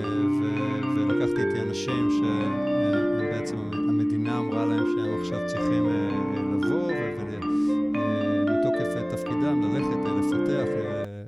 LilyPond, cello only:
\new Staff \with { instrumentName = "Cello" } { \clef bass \time 7/8 \key d \minor \tempo 4 = 114 d,16 c2~ c16 g,8 r8 | d,16 r16 c,4. c,16 r16 d8 c,16 f,16 | d,16 a,2~ a,16 f,8 r8 | f,16 r16 c,4. c,16 r16 d8 c,16 f,16 |
d,16 a,2~ a,16 f,8 r8 | f,16 r16 c,4. c,16 r16 d8 c,16 f,16 | }